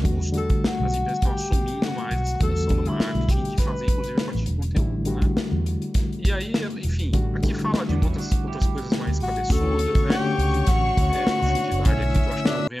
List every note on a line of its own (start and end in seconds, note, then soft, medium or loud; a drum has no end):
0.03 0.51 E2 medium
0.03 0.24 D3 medium
0.03 0.24 G3 medium
0.03 0.24 A3 medium
0.03 0.25 F#4 medium
0.03 kick loud
0.03 closed hi-hat medium
0.32 1.10 D3 medium
0.32 1.11 G3 medium
0.32 1.11 A3 medium
0.32 1.12 F#4 medium
0.32 closed hi-hat medium
0.38 0.68 A4 medium
0.50 kick medium
0.50 closed hi-hat soft
0.64 1.27 F#4 medium
0.64 muted fingered electric bass stroke soft
0.64 snare loud
0.80 1.03 B1 medium
0.94 closed hi-hat medium
1.09 closed hi-hat soft
1.22 1.86 G4 medium
1.22 kick medium
1.22 closed hi-hat medium
1.40 closed hi-hat soft
1.52 kick medium
1.52 closed hi-hat medium
1.68 closed hi-hat medium
1.82 2.42 F#4 medium
1.82 snare loud
1.98 closed hi-hat soft
2.11 2.34 B1 medium
2.11 closed hi-hat medium
2.27 closed hi-hat medium
2.40 2.87 E2 loud
2.40 2.60 D3 medium
2.40 2.60 G3 medium
2.40 2.61 A3 medium
2.40 2.62 F#4 medium
2.40 2.89 A4 loud
2.40 kick loud
2.40 closed hi-hat medium
2.57 closed hi-hat soft
2.69 3.47 D3 medium
2.69 3.47 G3 medium
2.69 3.48 A3 medium
2.69 3.48 D4 medium
2.69 kick medium
2.69 closed hi-hat medium
2.85 3.32 E4 medium
2.85 closed hi-hat soft
2.99 muted fingered electric bass stroke soft
2.99 snare medium
3.15 3.38 B1 medium
3.15 closed hi-hat soft
3.29 3.58 G4 medium
3.29 kick medium
3.29 closed hi-hat medium
3.45 closed hi-hat soft
3.58 4.44 B4 medium
3.58 kick medium
3.58 snare soft
3.58 closed hi-hat medium
3.88 kick medium
3.88 closed hi-hat medium
4.04 closed hi-hat medium
4.18 snare loud
4.33 4.45 A1 medium
4.33 closed hi-hat soft
4.46 4.71 E1 medium
4.46 closed hi-hat medium
4.62 closed hi-hat medium
4.75 5.23 A1 medium
4.75 4.96 D3 medium
4.75 4.96 G3 medium
4.75 4.97 A3 medium
4.75 4.97 E4 medium
4.75 kick loud
4.75 closed hi-hat medium
5.05 5.84 D3 medium
5.05 5.84 G3 medium
5.05 5.84 A3 medium
5.05 5.84 F#4 medium
5.05 closed hi-hat medium
5.22 kick medium
5.22 closed hi-hat soft
5.37 muted fingered electric bass stroke soft
5.37 snare loud
5.52 5.75 E2 medium
5.66 closed hi-hat medium
5.82 closed hi-hat soft
5.94 kick medium
5.94 snare soft
5.94 closed hi-hat medium
6.12 closed hi-hat soft
6.25 kick medium
6.25 closed hi-hat medium
6.40 closed hi-hat medium
6.54 snare loud
6.70 closed hi-hat soft
6.83 7.14 E1 medium
6.83 closed hi-hat medium
6.99 closed hi-hat soft
7.13 7.59 A1 medium
7.13 7.33 D3 medium
7.13 7.34 G3 medium
7.13 7.34 A3 medium
7.13 7.34 F#4 medium
7.13 kick loud
7.13 closed hi-hat medium
7.43 8.20 D3 medium
7.43 8.21 G3 medium
7.43 8.21 A3 medium
7.43 8.21 E4 medium
7.43 kick medium
7.43 closed hi-hat medium
7.59 closed hi-hat soft
7.73 muted fingered electric bass stroke soft
7.73 snare loud
7.89 8.12 E2 medium
7.89 8.02 B3 soft
7.89 8.02 D4 medium
7.89 closed hi-hat soft
8.02 8.18 C#4 medium
8.02 8.18 E4 medium
8.02 kick medium
8.02 closed hi-hat medium
8.18 8.47 D4 medium
8.18 8.47 F#4 medium
8.18 closed hi-hat soft
8.32 kick medium
8.32 closed hi-hat medium
8.48 9.33 E4 medium
8.48 9.32 G4 medium
8.62 kick medium
8.62 closed hi-hat medium
8.78 closed hi-hat medium
8.92 snare loud
9.07 9.21 D2 medium
9.07 closed hi-hat soft
9.20 9.44 A1 medium
9.20 9.53 F#4 loud
9.20 open hi-hat medium
9.36 closed hi-hat medium
9.50 9.85 D2 loud
9.50 9.89 D3 medium
9.50 9.89 A3 medium
9.50 9.89 C#4 medium
9.50 9.90 F#4 medium
9.50 10.10 A4 loud
9.50 11.83 C#5 medium
9.50 11.83 C#6 loud
9.50 kick loud
9.50 closed hi-hat medium
9.79 closed hi-hat medium
9.95 kick medium
9.95 closed hi-hat medium
10.09 10.86 D3 medium
10.09 10.86 A3 medium
10.09 10.86 C#4 medium
10.09 10.71 G4 loud
10.09 10.87 F#5 medium
10.09 snare loud
10.38 10.61 C#2 medium
10.38 closed hi-hat medium
10.54 closed hi-hat medium
10.67 10.91 A1 medium
10.67 10.82 F#4 soft
10.67 11.87 F#4 loud
10.67 10.83 A4 medium
10.67 kick medium
10.67 snare soft
10.67 closed hi-hat loud
10.84 10.97 D4 medium
10.84 10.97 F#4 medium
10.97 11.10 D2 medium
10.97 11.13 C#4 medium
10.97 11.13 E4 medium
10.97 kick medium
10.97 closed hi-hat medium
11.13 11.27 B3 medium
11.13 11.26 D4 medium
11.13 closed hi-hat medium
11.27 11.42 A3 medium
11.27 11.42 C#4 medium
11.27 muted fingered electric bass stroke soft
11.27 snare loud
11.42 11.53 C#2 medium
11.42 11.84 B3 medium
11.42 11.84 D4 medium
11.42 closed hi-hat soft
11.55 closed hi-hat medium
11.71 11.83 F#1 medium
11.71 closed hi-hat medium
11.85 12.21 B1 loud
11.85 12.25 D3 medium
11.85 12.25 A3 medium
11.85 12.25 C#4 medium
11.85 12.42 C#4 medium
11.85 12.25 E4 medium
11.85 12.68 E5 medium
11.85 12.68 E6 medium
11.85 kick loud
11.85 closed hi-hat loud
12.02 closed hi-hat soft
12.15 kick medium
12.15 closed hi-hat medium
12.31 closed hi-hat soft
12.45 12.68 D3 medium
12.45 12.68 A3 medium
12.45 12.68 D4 medium
12.45 12.68 F#4 medium
12.45 12.68 C#5 medium
12.45 snare loud